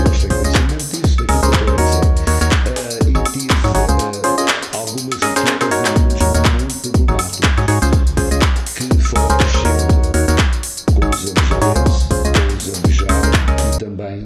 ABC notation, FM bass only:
X:1
M:4/4
L:1/16
Q:"Swing 16ths" 1/4=122
K:Ebdor
V:1 name="FM bass" clef=bass
D,,2 D,, D,, z6 D,, D,,2 D,, E,,2- | E,,2 E,, E,, z4 z A,,, z3 A,, A,,, D,, | z16 | z2 E,, E,, z4 z A,,, z3 A,, A,, D,,- |
D,,2 D,, D,, z6 D,, D,,2 D,, E,,2- | E,,2 E,, E,, z4 z A,,, z3 A,,, A,, D,,- | D,,2 D,, D,, z6 D,, D,,2 D,,3 |]